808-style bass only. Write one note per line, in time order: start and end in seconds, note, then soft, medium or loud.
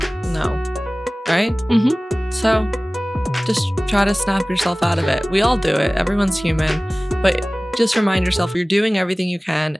0.00 0.15 F#1 loud
0.13 0.23 A2 loud
0.23 0.43 F#1 loud
0.44 1.04 B1 loud
1.48 1.71 B1 loud
1.69 1.89 B2 loud
2.11 2.33 B1 loud
2.32 2.44 C#2 loud
2.42 2.52 B1 loud
2.53 2.85 B1 loud
2.84 3.14 F#2 loud
3.15 3.25 B1 loud
3.26 3.56 B2 loud
3.57 3.77 F#2 loud
3.78 4.62 F#1 loud
4.61 4.73 F#2 loud
4.71 4.81 F#1 loud
4.82 5.14 F#2 loud
5.13 5.43 E1 loud
5.44 5.64 F#1 loud
5.86 6.46 F#1 loud
6.48 6.58 A1 loud
6.59 6.81 F#1 loud
6.80 6.90 A2 loud
6.90 7.10 F#1 loud
7.11 7.71 B1 loud
8.15 8.37 B1 loud
8.36 8.55 B2 loud